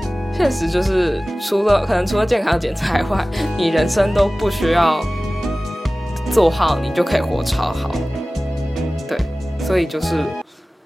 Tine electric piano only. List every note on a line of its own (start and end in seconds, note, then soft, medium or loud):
0.00 2.89 G#3 medium
0.00 2.90 E4 medium
0.00 2.91 F#4 medium
0.05 2.92 B4 medium
2.11 2.49 D#5 medium
2.53 2.72 E5 medium
2.74 2.93 G#5 medium
2.93 3.32 G#3 medium
2.93 3.36 E4 medium
2.93 3.36 F#4 soft
2.93 3.37 B4 medium
2.93 3.33 B5 medium
3.33 6.64 G#3 medium
3.33 6.65 D#4 medium
3.33 6.66 F#4 medium
3.39 6.67 B4 medium
6.66 9.97 B3 medium
6.66 9.98 C#4 medium
6.66 9.99 E4 medium
6.72 10.00 C#5 medium
10.00 10.42 B3 medium
10.00 10.42 E4 medium
10.00 10.42 G#4 medium
10.06 10.42 D#5 medium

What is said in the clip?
现实就是，除了可能除了健康检查以外， 你人生都不需要做好，你就可以活超好。对，所以就是